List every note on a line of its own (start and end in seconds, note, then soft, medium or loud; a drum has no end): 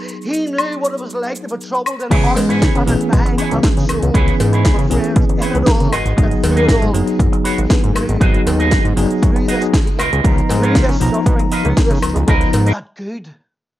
0.00 1.82 F#3 medium
0.00 1.83 B3 medium
0.00 1.83 D#4 medium
0.00 1.83 G#4 medium
0.08 cabasa soft
0.22 cabasa soft
0.34 cabasa medium
0.47 cabasa soft
0.58 cabasa soft
0.58 high woodblock medium
0.72 cabasa soft
0.85 cabasa medium
0.98 cabasa soft
1.10 cabasa soft
1.23 cabasa soft
1.35 cabasa medium
1.49 cabasa soft
1.61 cabasa soft
1.74 cabasa soft
1.86 cabasa medium
1.86 high woodblock medium
2.00 cabasa soft
2.10 2.28 C#2 loud
2.10 2.84 E3 medium
2.10 2.84 B3 medium
2.10 2.85 C#4 medium
2.10 2.30 E4 loud
2.10 2.30 G#4 loud
2.10 2.85 G#4 loud
2.10 2.30 B4 loud
2.10 2.30 C#5 loud
2.10 kick loud
2.10 closed hi-hat loud
2.10 crash loud
2.10 cabasa soft
2.25 closed hi-hat soft
2.25 cabasa soft
2.36 2.64 G#2 loud
2.36 open hi-hat loud
2.36 cowbell medium
2.36 cabasa medium
2.49 2.75 E4 loud
2.49 2.75 G#4 medium
2.49 2.75 B4 medium
2.49 2.75 C#5 loud
2.49 closed hi-hat soft
2.49 cabasa soft
2.62 2.70 C#2 medium
2.62 kick loud
2.62 snare loud
2.62 closed hi-hat medium
2.62 cabasa soft
2.75 2.84 C#3 loud
2.75 closed hi-hat soft
2.75 cabasa soft
2.87 2.96 B1 loud
2.87 4.11 E3 loud
2.87 4.12 B3 medium
2.87 4.12 C#4 medium
2.87 4.12 G#4 loud
2.87 open hi-hat medium
2.87 cabasa medium
3.00 muted clean electric guitar stroke soft
3.00 closed hi-hat soft
3.00 cabasa soft
3.13 3.21 B2 loud
3.13 kick loud
3.13 closed hi-hat loud
3.13 cabasa soft
3.25 muted clean electric guitar stroke loud
3.25 closed hi-hat soft
3.25 cabasa soft
3.38 3.51 E4 medium
3.38 3.51 G#4 medium
3.38 3.51 B4 medium
3.38 3.51 C#5 medium
3.38 open hi-hat loud
3.38 cabasa medium
3.51 3.60 C#2 loud
3.51 closed hi-hat soft
3.51 cabasa soft
3.63 muted clean electric guitar stroke medium
3.63 kick loud
3.63 snare loud
3.63 closed hi-hat loud
3.63 cabasa soft
3.77 3.85 C#3 medium
3.77 muted clean electric guitar stroke soft
3.77 closed hi-hat soft
3.77 cabasa soft
3.89 4.00 C#2 soft
3.89 open hi-hat medium
3.89 cowbell medium
3.89 cabasa medium
3.89 high woodblock medium
4.02 4.11 C#2 medium
4.02 closed hi-hat soft
4.02 cabasa soft
4.14 4.31 C#2 loud
4.14 4.87 E3 medium
4.14 4.88 B3 medium
4.14 4.88 C#4 medium
4.14 4.34 E4 loud
4.14 4.34 G#4 loud
4.14 4.89 G#4 loud
4.14 4.34 B4 loud
4.14 4.34 C#5 loud
4.14 kick loud
4.14 closed hi-hat loud
4.14 cabasa soft
4.28 closed hi-hat soft
4.28 cabasa soft
4.40 4.67 G#2 loud
4.40 open hi-hat loud
4.40 cowbell medium
4.40 cabasa medium
4.53 4.79 E4 medium
4.53 4.79 G#4 medium
4.53 4.79 B4 medium
4.53 4.79 C#5 medium
4.53 closed hi-hat soft
4.53 cabasa soft
4.65 4.74 C#2 medium
4.65 kick loud
4.65 snare loud
4.65 closed hi-hat loud
4.65 cabasa soft
4.79 4.87 C#3 loud
4.79 closed hi-hat soft
4.79 cabasa soft
4.90 4.99 B1 loud
4.90 5.91 E3 medium
4.90 5.91 B3 medium
4.90 5.91 C#4 medium
4.90 5.92 G#4 loud
4.90 open hi-hat medium
4.90 cabasa medium
5.04 muted clean electric guitar stroke soft
5.04 closed hi-hat soft
5.04 cabasa soft
5.16 5.25 B2 loud
5.16 kick loud
5.16 closed hi-hat medium
5.16 cabasa soft
5.29 muted clean electric guitar stroke loud
5.29 closed hi-hat soft
5.29 cabasa soft
5.41 5.55 E4 medium
5.41 5.55 G#4 medium
5.41 5.55 B4 medium
5.41 5.55 C#5 medium
5.41 open hi-hat loud
5.41 cabasa medium
5.55 5.63 C#2 loud
5.55 closed hi-hat soft
5.55 cabasa soft
5.66 muted clean electric guitar stroke medium
5.66 kick loud
5.66 snare loud
5.66 closed hi-hat medium
5.66 cabasa soft
5.80 5.88 C#3 medium
5.80 muted clean electric guitar stroke soft
5.80 closed hi-hat soft
5.80 cabasa soft
5.92 6.03 G#1 soft
5.92 6.43 F#4 medium
5.92 6.43 G#4 medium
5.92 6.43 B4 medium
5.92 6.43 D#5 loud
5.92 open hi-hat medium
5.92 cowbell medium
5.92 cabasa medium
5.92 high woodblock medium
6.06 6.14 G#1 medium
6.06 closed hi-hat soft
6.06 cabasa soft
6.17 6.35 G#1 loud
6.17 6.91 F#3 loud
6.17 6.91 B3 medium
6.17 6.91 D#4 medium
6.17 6.92 G#4 loud
6.17 kick loud
6.17 closed hi-hat medium
6.17 cabasa soft
6.31 closed hi-hat soft
6.31 cabasa soft
6.43 6.70 D#2 loud
6.43 open hi-hat loud
6.43 cowbell loud
6.43 cabasa medium
6.56 6.82 F#4 medium
6.56 6.82 G#4 medium
6.56 6.82 B4 medium
6.56 6.82 D#5 loud
6.56 closed hi-hat soft
6.56 cabasa soft
6.68 6.77 G#1 medium
6.68 kick loud
6.68 snare loud
6.68 closed hi-hat medium
6.68 cabasa soft
6.82 6.90 G#2 medium
6.82 closed hi-hat soft
6.82 cabasa soft
6.94 7.03 F#1 loud
6.94 8.18 F#3 loud
6.94 8.18 B3 medium
6.94 8.19 D#4 medium
6.94 8.19 G#4 loud
6.94 open hi-hat medium
6.94 cabasa medium
7.07 muted clean electric guitar stroke soft
7.07 closed hi-hat soft
7.07 cabasa soft
7.19 7.28 F#2 loud
7.19 kick loud
7.19 closed hi-hat medium
7.19 cabasa soft
7.32 muted clean electric guitar stroke loud
7.32 closed hi-hat soft
7.32 cabasa soft
7.44 7.58 F#4 medium
7.44 7.58 G#4 medium
7.44 7.58 B4 medium
7.44 7.58 C#5 medium
7.44 open hi-hat loud
7.44 cabasa medium
7.58 7.67 G#1 loud
7.58 closed hi-hat soft
7.58 cabasa soft
7.70 muted clean electric guitar stroke medium
7.70 kick loud
7.70 snare loud
7.70 closed hi-hat medium
7.70 cabasa soft
7.83 7.92 G#2 medium
7.83 muted clean electric guitar stroke soft
7.83 closed hi-hat soft
7.83 cabasa soft
7.95 8.07 G#1 soft
7.95 open hi-hat medium
7.95 cowbell medium
7.95 cabasa medium
7.95 high woodblock medium
8.09 8.17 G#1 loud
8.09 closed hi-hat soft
8.09 cabasa soft
8.20 8.38 G#1 loud
8.20 8.94 F#3 loud
8.20 8.95 B3 medium
8.20 8.95 D#4 medium
8.20 8.40 F#4 loud
8.20 8.40 G#4 medium
8.20 8.95 G#4 loud
8.20 8.40 B4 loud
8.20 8.40 D#5 loud
8.20 kick loud
8.20 closed hi-hat medium
8.20 cabasa soft
8.34 closed hi-hat soft
8.34 cabasa soft
8.46 8.73 D#2 loud
8.46 open hi-hat loud
8.46 cowbell medium
8.46 cabasa medium
8.59 8.85 F#4 medium
8.59 8.85 G#4 medium
8.59 8.85 B4 medium
8.59 8.85 D#5 loud
8.59 closed hi-hat soft
8.59 cabasa soft
8.71 8.80 G#1 medium
8.71 kick loud
8.71 snare loud
8.71 closed hi-hat medium
8.71 cabasa soft
8.85 8.93 G#2 medium
8.85 closed hi-hat soft
8.85 cabasa soft
8.96 9.06 F#1 loud
8.96 9.58 F#3 loud
8.96 9.59 B3 medium
8.96 9.59 D#4 medium
8.96 9.59 G#4 loud
8.96 open hi-hat medium
8.96 cabasa medium
9.10 muted clean electric guitar stroke soft
9.10 closed hi-hat soft
9.10 cabasa soft
9.22 9.31 F#2 loud
9.22 kick loud
9.22 closed hi-hat medium
9.22 cabasa soft
9.36 muted clean electric guitar stroke loud
9.36 closed hi-hat soft
9.36 cabasa soft
9.48 9.61 F#4 medium
9.48 9.62 G#4 medium
9.48 9.62 B4 medium
9.48 9.62 D#5 loud
9.48 open hi-hat loud
9.48 cabasa medium
9.61 9.73 F#3 medium
9.61 9.73 B3 medium
9.61 9.73 D#4 medium
9.61 9.73 G#4 loud
9.61 closed hi-hat soft
9.61 cabasa soft
9.73 muted clean electric guitar stroke medium
9.73 kick loud
9.73 snare loud
9.73 closed hi-hat medium
9.73 cabasa soft
9.87 muted clean electric guitar stroke soft
9.87 closed hi-hat soft
9.87 cabasa soft
9.99 10.10 C#2 soft
9.99 10.50 F4 medium
9.99 10.50 A#4 medium
9.99 10.50 B4 medium
9.99 10.50 D#5 loud
9.99 open hi-hat medium
9.99 cowbell medium
9.99 cabasa medium
9.99 high woodblock medium
10.13 10.21 C#2 medium
10.13 closed hi-hat soft
10.13 cabasa soft
10.24 10.42 C#2 loud
10.24 10.98 F3 medium
10.24 10.98 B3 medium
10.24 10.98 D#4 medium
10.24 10.99 A#5 loud
10.24 kick loud
10.24 closed hi-hat medium
10.24 cabasa soft
10.38 closed hi-hat soft
10.38 cabasa soft
10.49 10.77 G#2 loud
10.49 open hi-hat loud
10.49 cowbell medium
10.49 cabasa medium
10.63 10.89 F4 medium
10.63 10.89 A#4 medium
10.63 10.89 B4 medium
10.63 10.89 C#5 medium
10.63 closed hi-hat soft
10.63 cabasa soft
10.75 10.84 C#2 medium
10.75 kick loud
10.75 snare loud
10.75 closed hi-hat medium
10.75 cabasa soft
10.89 10.97 C#3 loud
10.89 closed hi-hat soft
10.89 cabasa soft
11.00 11.10 B1 loud
11.00 12.25 F3 loud
11.00 12.25 B3 medium
11.00 12.25 D#4 medium
11.00 12.26 A#5 loud
11.00 open hi-hat medium
11.00 cabasa medium
11.14 muted clean electric guitar stroke soft
11.14 closed hi-hat soft
11.14 cabasa soft
11.26 11.35 B2 loud
11.26 kick loud
11.26 closed hi-hat medium
11.26 cabasa soft
11.39 muted clean electric guitar stroke loud
11.39 closed hi-hat soft
11.39 cabasa soft
11.52 11.65 F4 medium
11.52 11.65 A#4 medium
11.52 11.65 B4 medium
11.52 11.65 D#5 medium
11.52 open hi-hat loud
11.52 cabasa medium
11.65 11.73 C#2 loud
11.65 closed hi-hat soft
11.65 cabasa soft
11.77 muted clean electric guitar stroke loud
11.77 kick loud
11.77 snare loud
11.77 closed hi-hat medium
11.77 cabasa soft
11.90 11.99 C#3 medium
11.90 muted clean electric guitar stroke soft
11.90 closed hi-hat soft
11.90 cabasa soft
12.02 12.13 C#2 soft
12.02 open hi-hat medium
12.02 cowbell medium
12.02 cabasa medium
12.02 high woodblock medium
12.16 12.24 C#2 medium
12.16 closed hi-hat soft
12.16 cabasa soft
12.27 12.45 C#2 loud
12.27 12.74 F3 medium
12.27 12.74 B3 medium
12.27 12.74 D#4 medium
12.27 12.48 F4 loud
12.27 12.48 A#4 loud
12.27 12.48 B4 loud
12.27 12.48 D#5 loud
12.27 12.74 A#5 loud
12.27 kick loud
12.27 closed hi-hat medium
12.27 cabasa soft
12.41 closed hi-hat soft
12.41 cabasa soft
12.53 12.74 G#2 loud
12.53 open hi-hat loud
12.53 cowbell medium
12.53 cabasa medium
12.66 12.74 F4 medium
12.66 12.74 A#4 medium
12.66 12.74 B4 medium
12.66 12.74 D#5 loud
12.66 closed hi-hat soft
12.66 cabasa soft